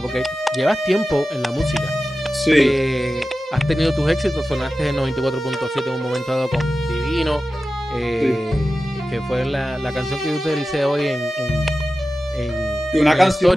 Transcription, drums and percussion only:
0.61 darbuka tek
1.10 darbuka tek
1.60 darbuka dum
2.10 darbuka ka
2.58 darbuka tek
3.08 darbuka ka
3.57 darbuka dum
4.80 darbuka ka
5.05 darbuka ka
5.54 darbuka tek
6.52 darbuka dum
7.04 darbuka ka
7.53 darbuka tek
8.03 darbuka ka
8.52 darbuka dum
9.77 darbuka ka
10.50 darbuka tek
10.99 darbuka tek
11.49 darbuka dum
12.00 darbuka ka
12.49 darbuka tek
13.00 darbuka ka

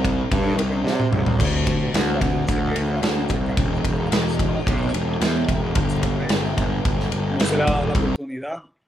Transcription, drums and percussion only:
0.05 kick, ride
0.32 kick, ride
0.59 ride
0.87 snare
1.00 mid tom
1.13 mid tom
1.26 floor tom
1.40 kick, crash
1.67 kick, ride
1.94 snare, ride
2.21 kick, snare, ride
2.49 kick, ride
2.76 ride
3.03 snare, ride
3.30 kick, ride
3.57 kick, ride
3.85 kick, ride
4.12 snare, ride
4.39 kick, ride
4.67 kick, ride
4.94 ride
5.21 snare, ride
5.49 kick, ride
5.75 kick, ride
6.03 kick, ride
6.29 snare, ride
6.58 kick, ride
6.85 kick, ride
7.00 snare
7.12 ride
7.40 snare, ride
7.67 kick, ride
7.95 kick, ride

